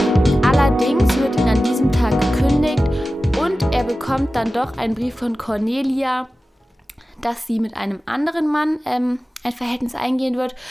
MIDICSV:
0, 0, Header, 1, 5, 480
1, 0, Start_track
1, 0, Tempo, 560748
1, 457, Time_signature, 4, 2, 24, 8
1, 7265, End_track
2, 0, Start_track
2, 0, Title_t, "Tine electric piano"
2, 0, Program_c, 0, 4
2, 0, Control_c, 0, 64, 127
2, 0, Note_on_c, 0, 59, 89
2, 0, Note_on_c, 0, 63, 88
2, 0, Note_on_c, 0, 66, 87
2, 0, Note_on_c, 0, 68, 77
2, 0, Note_on_c, 0, 70, 95
2, 320, Note_off_c, 0, 59, 0
2, 322, Note_off_c, 0, 63, 0
2, 324, Note_off_c, 0, 66, 0
2, 353, Note_off_c, 0, 70, 0
2, 453, Note_on_c, 0, 59, 98
2, 457, Note_on_c, 0, 63, 81
2, 460, Note_on_c, 0, 66, 81
2, 463, Note_on_c, 0, 70, 101
2, 999, Note_off_c, 0, 59, 0
2, 1001, Note_off_c, 0, 63, 0
2, 1003, Note_off_c, 0, 66, 0
2, 1004, Note_off_c, 0, 70, 0
2, 1173, Note_on_c, 0, 59, 84
2, 1177, Note_on_c, 0, 63, 81
2, 1180, Note_on_c, 0, 66, 78
2, 1184, Note_on_c, 0, 70, 90
2, 1628, Note_off_c, 0, 59, 0
2, 1630, Note_off_c, 0, 63, 0
2, 1631, Note_off_c, 0, 66, 0
2, 1633, Note_off_c, 0, 70, 0
2, 1809, Note_on_c, 0, 59, 95
2, 1812, Note_on_c, 0, 63, 82
2, 1815, Note_on_c, 0, 66, 83
2, 1818, Note_on_c, 0, 70, 98
2, 2241, Note_off_c, 0, 59, 0
2, 2242, Note_off_c, 0, 63, 0
2, 2244, Note_off_c, 0, 66, 0
2, 2246, Note_off_c, 0, 70, 0
2, 2375, Note_on_c, 0, 61, 91
2, 2378, Note_on_c, 0, 64, 85
2, 2382, Note_off_c, 0, 68, 0
2, 2382, Note_on_c, 0, 68, 82
2, 2385, Note_on_c, 0, 70, 103
2, 2386, Control_c, 0, 64, 0
2, 2557, Control_c, 0, 64, 127
2, 2920, Note_off_c, 0, 61, 0
2, 2922, Note_off_c, 0, 64, 0
2, 2924, Note_off_c, 0, 68, 0
2, 2925, Note_off_c, 0, 70, 0
2, 3094, Note_on_c, 0, 61, 91
2, 3098, Note_on_c, 0, 64, 80
2, 3100, Note_on_c, 0, 68, 78
2, 3105, Note_on_c, 0, 70, 90
2, 3548, Note_off_c, 0, 61, 0
2, 3550, Note_off_c, 0, 64, 0
2, 3551, Note_off_c, 0, 68, 0
2, 3554, Note_off_c, 0, 70, 0
2, 3727, Note_on_c, 0, 61, 89
2, 3731, Note_on_c, 0, 64, 82
2, 3735, Note_on_c, 0, 68, 82
2, 3737, Note_on_c, 0, 70, 101
2, 4160, Note_off_c, 0, 61, 0
2, 4162, Note_off_c, 0, 64, 0
2, 4164, Note_off_c, 0, 68, 0
2, 4165, Note_off_c, 0, 70, 0
2, 4294, Note_on_c, 0, 61, 90
2, 4297, Note_on_c, 0, 64, 82
2, 4300, Note_on_c, 0, 68, 86
2, 4304, Note_on_c, 0, 70, 102
2, 4840, Note_off_c, 0, 61, 0
2, 4842, Note_off_c, 0, 64, 0
2, 4843, Note_off_c, 0, 68, 0
2, 4845, Note_off_c, 0, 70, 0
2, 5012, Note_on_c, 0, 61, 89
2, 5015, Note_on_c, 0, 64, 75
2, 5019, Note_on_c, 0, 68, 76
2, 5022, Note_on_c, 0, 69, 78
2, 5077, Note_on_c, 0, 70, 90
2, 5091, Note_off_c, 0, 69, 0
2, 5467, Note_off_c, 0, 61, 0
2, 5469, Note_off_c, 0, 64, 0
2, 5471, Note_off_c, 0, 68, 0
2, 5497, Note_on_c, 0, 82, 72
2, 5500, Note_off_c, 0, 70, 0
2, 5640, Note_off_c, 0, 82, 0
2, 5647, Note_on_c, 0, 61, 91
2, 5651, Note_on_c, 0, 64, 85
2, 5652, Note_on_c, 0, 80, 73
2, 5654, Note_on_c, 0, 68, 78
2, 5657, Note_on_c, 0, 69, 78
2, 5694, Note_off_c, 0, 69, 0
2, 5713, Note_on_c, 0, 70, 91
2, 5732, Note_off_c, 0, 80, 0
2, 5736, Note_on_c, 0, 78, 72
2, 5960, Note_off_c, 0, 78, 0
2, 5978, Note_on_c, 0, 75, 72
2, 6080, Note_off_c, 0, 61, 0
2, 6082, Note_off_c, 0, 64, 0
2, 6083, Note_off_c, 0, 68, 0
2, 6113, Note_off_c, 0, 70, 0
2, 6201, Note_off_c, 0, 75, 0
2, 6229, Control_c, 0, 64, 0
2, 7265, End_track
3, 0, Start_track
3, 0, Title_t, "Analog synth pad"
3, 0, Program_c, 1, 89
3, 0, Note_on_c, 1, 56, 84
3, 0, Note_on_c, 1, 59, 92
3, 0, Note_on_c, 1, 66, 70
3, 2344, Note_off_c, 1, 56, 0
3, 2344, Note_off_c, 1, 59, 0
3, 2344, Note_off_c, 1, 66, 0
3, 2379, Note_on_c, 1, 54, 84
3, 2379, Note_on_c, 1, 64, 69
3, 2380, Note_on_c, 1, 70, 84
3, 4279, Note_off_c, 1, 64, 0
3, 4300, Note_on_c, 1, 75, 74
3, 6184, Note_off_c, 1, 54, 0
3, 6184, Note_off_c, 1, 70, 0
3, 6199, Note_off_c, 1, 75, 0
3, 7265, End_track
4, 0, Start_track
4, 0, Title_t, "FM bass"
4, 0, Program_c, 2, 39
4, 133, Note_on_c, 2, 35, 83
4, 196, Note_off_c, 2, 35, 0
4, 217, Note_on_c, 2, 30, 108
4, 331, Note_off_c, 2, 30, 0
4, 371, Note_on_c, 2, 31, 99
4, 435, Note_off_c, 2, 31, 0
4, 458, Note_on_c, 2, 32, 108
4, 635, Note_off_c, 2, 32, 0
4, 853, Note_on_c, 2, 37, 96
4, 916, Note_off_c, 2, 37, 0
4, 1178, Note_on_c, 2, 35, 103
4, 1356, Note_off_c, 2, 35, 0
4, 1572, Note_on_c, 2, 32, 90
4, 1635, Note_off_c, 2, 32, 0
4, 1811, Note_on_c, 2, 32, 94
4, 1875, Note_off_c, 2, 32, 0
4, 1898, Note_on_c, 2, 35, 97
4, 2011, Note_off_c, 2, 35, 0
4, 2137, Note_on_c, 2, 29, 100
4, 2251, Note_off_c, 2, 29, 0
4, 2377, Note_on_c, 2, 30, 117
4, 2554, Note_off_c, 2, 30, 0
4, 2772, Note_on_c, 2, 28, 96
4, 2835, Note_off_c, 2, 28, 0
4, 3096, Note_on_c, 2, 32, 93
4, 3274, Note_off_c, 2, 32, 0
4, 3492, Note_on_c, 2, 30, 100
4, 3555, Note_off_c, 2, 30, 0
4, 3732, Note_on_c, 2, 28, 97
4, 3796, Note_off_c, 2, 28, 0
4, 3972, Note_on_c, 2, 32, 79
4, 4036, Note_off_c, 2, 32, 0
4, 4059, Note_on_c, 2, 28, 88
4, 4172, Note_off_c, 2, 28, 0
4, 4214, Note_on_c, 2, 29, 95
4, 4276, Note_off_c, 2, 29, 0
4, 4298, Note_on_c, 2, 30, 119
4, 4475, Note_off_c, 2, 30, 0
4, 4694, Note_on_c, 2, 34, 87
4, 4757, Note_off_c, 2, 34, 0
4, 5018, Note_on_c, 2, 30, 85
4, 5196, Note_off_c, 2, 30, 0
4, 5412, Note_on_c, 2, 28, 100
4, 5476, Note_off_c, 2, 28, 0
4, 5653, Note_on_c, 2, 28, 94
4, 5716, Note_off_c, 2, 28, 0
4, 5740, Note_on_c, 2, 30, 93
4, 5853, Note_off_c, 2, 30, 0
4, 5979, Note_on_c, 2, 29, 89
4, 6092, Note_off_c, 2, 29, 0
4, 7265, End_track
5, 0, Start_track
5, 0, Title_t, "Drums"
5, 132, Note_on_c, 9, 36, 85
5, 217, Note_on_c, 9, 42, 78
5, 218, Note_off_c, 9, 36, 0
5, 218, Note_on_c, 9, 54, 66
5, 303, Note_off_c, 9, 42, 0
5, 303, Note_off_c, 9, 54, 0
5, 370, Note_on_c, 9, 42, 59
5, 456, Note_off_c, 9, 42, 0
5, 458, Note_on_c, 9, 36, 107
5, 458, Note_on_c, 9, 42, 84
5, 458, Note_on_c, 9, 54, 70
5, 543, Note_off_c, 9, 36, 0
5, 544, Note_off_c, 9, 42, 0
5, 544, Note_off_c, 9, 54, 0
5, 695, Note_on_c, 9, 54, 65
5, 696, Note_on_c, 9, 42, 73
5, 781, Note_off_c, 9, 54, 0
5, 782, Note_off_c, 9, 42, 0
5, 853, Note_on_c, 9, 36, 91
5, 853, Note_on_c, 9, 42, 53
5, 936, Note_off_c, 9, 42, 0
5, 936, Note_on_c, 9, 38, 109
5, 936, Note_on_c, 9, 42, 73
5, 937, Note_on_c, 9, 54, 97
5, 938, Note_off_c, 9, 36, 0
5, 943, Note_on_c, 9, 39, 87
5, 1021, Note_off_c, 9, 42, 0
5, 1022, Note_off_c, 9, 38, 0
5, 1023, Note_off_c, 9, 54, 0
5, 1029, Note_off_c, 9, 39, 0
5, 1178, Note_on_c, 9, 54, 66
5, 1180, Note_on_c, 9, 42, 68
5, 1264, Note_off_c, 9, 54, 0
5, 1266, Note_off_c, 9, 42, 0
5, 1329, Note_on_c, 9, 42, 57
5, 1415, Note_off_c, 9, 42, 0
5, 1415, Note_on_c, 9, 42, 84
5, 1417, Note_on_c, 9, 54, 62
5, 1500, Note_off_c, 9, 42, 0
5, 1503, Note_off_c, 9, 54, 0
5, 1655, Note_on_c, 9, 42, 82
5, 1658, Note_on_c, 9, 36, 97
5, 1741, Note_off_c, 9, 42, 0
5, 1743, Note_off_c, 9, 36, 0
5, 1810, Note_on_c, 9, 42, 53
5, 1896, Note_off_c, 9, 42, 0
5, 1896, Note_on_c, 9, 38, 107
5, 1897, Note_on_c, 9, 54, 95
5, 1898, Note_on_c, 9, 42, 74
5, 1903, Note_on_c, 9, 39, 80
5, 1982, Note_off_c, 9, 38, 0
5, 1983, Note_off_c, 9, 42, 0
5, 1983, Note_off_c, 9, 54, 0
5, 1989, Note_off_c, 9, 39, 0
5, 2052, Note_on_c, 9, 36, 91
5, 2135, Note_on_c, 9, 42, 83
5, 2136, Note_on_c, 9, 54, 63
5, 2137, Note_off_c, 9, 36, 0
5, 2221, Note_off_c, 9, 42, 0
5, 2221, Note_off_c, 9, 54, 0
5, 2289, Note_on_c, 9, 42, 63
5, 2374, Note_off_c, 9, 42, 0
5, 2375, Note_on_c, 9, 42, 76
5, 2376, Note_on_c, 9, 36, 103
5, 2460, Note_off_c, 9, 42, 0
5, 2462, Note_off_c, 9, 36, 0
5, 2615, Note_on_c, 9, 42, 72
5, 2700, Note_off_c, 9, 42, 0
5, 2771, Note_on_c, 9, 42, 50
5, 2772, Note_on_c, 9, 36, 99
5, 2854, Note_off_c, 9, 42, 0
5, 2854, Note_on_c, 9, 42, 79
5, 2855, Note_on_c, 9, 38, 116
5, 2857, Note_off_c, 9, 36, 0
5, 2862, Note_on_c, 9, 39, 84
5, 2940, Note_off_c, 9, 38, 0
5, 2940, Note_off_c, 9, 42, 0
5, 2948, Note_off_c, 9, 39, 0
5, 3096, Note_on_c, 9, 36, 93
5, 3097, Note_on_c, 9, 42, 64
5, 3181, Note_off_c, 9, 36, 0
5, 3183, Note_off_c, 9, 42, 0
5, 3246, Note_on_c, 9, 42, 57
5, 3332, Note_off_c, 9, 42, 0
5, 3333, Note_on_c, 9, 42, 78
5, 3419, Note_off_c, 9, 42, 0
5, 3574, Note_on_c, 9, 42, 80
5, 3577, Note_on_c, 9, 36, 91
5, 3660, Note_off_c, 9, 42, 0
5, 3663, Note_off_c, 9, 36, 0
5, 3730, Note_on_c, 9, 42, 54
5, 3815, Note_on_c, 9, 38, 109
5, 3816, Note_off_c, 9, 42, 0
5, 3816, Note_on_c, 9, 42, 76
5, 3822, Note_on_c, 9, 39, 86
5, 3901, Note_off_c, 9, 38, 0
5, 3902, Note_off_c, 9, 42, 0
5, 3908, Note_off_c, 9, 39, 0
5, 3971, Note_on_c, 9, 36, 96
5, 4056, Note_on_c, 9, 42, 84
5, 4057, Note_off_c, 9, 36, 0
5, 4142, Note_off_c, 9, 42, 0
5, 4209, Note_on_c, 9, 42, 59
5, 4294, Note_off_c, 9, 42, 0
5, 4296, Note_on_c, 9, 42, 80
5, 4297, Note_on_c, 9, 36, 116
5, 4382, Note_off_c, 9, 42, 0
5, 4383, Note_off_c, 9, 36, 0
5, 4535, Note_on_c, 9, 42, 75
5, 4621, Note_off_c, 9, 42, 0
5, 4692, Note_on_c, 9, 42, 54
5, 4693, Note_on_c, 9, 36, 98
5, 4776, Note_off_c, 9, 42, 0
5, 4776, Note_on_c, 9, 38, 106
5, 4776, Note_on_c, 9, 42, 77
5, 4778, Note_off_c, 9, 36, 0
5, 4783, Note_on_c, 9, 39, 86
5, 4861, Note_off_c, 9, 42, 0
5, 4862, Note_off_c, 9, 38, 0
5, 4869, Note_off_c, 9, 39, 0
5, 5019, Note_on_c, 9, 46, 64
5, 5104, Note_off_c, 9, 46, 0
5, 5169, Note_on_c, 9, 42, 53
5, 5254, Note_off_c, 9, 42, 0
5, 5254, Note_on_c, 9, 42, 76
5, 5340, Note_off_c, 9, 42, 0
5, 5495, Note_on_c, 9, 42, 85
5, 5581, Note_off_c, 9, 42, 0
5, 5651, Note_on_c, 9, 42, 51
5, 5736, Note_off_c, 9, 42, 0
5, 5737, Note_on_c, 9, 38, 108
5, 5738, Note_on_c, 9, 42, 72
5, 5744, Note_on_c, 9, 39, 88
5, 5822, Note_off_c, 9, 38, 0
5, 5824, Note_off_c, 9, 42, 0
5, 5830, Note_off_c, 9, 39, 0
5, 5977, Note_on_c, 9, 46, 83
5, 6062, Note_off_c, 9, 46, 0
5, 6129, Note_on_c, 9, 42, 53
5, 6215, Note_off_c, 9, 42, 0
5, 7265, End_track
0, 0, End_of_file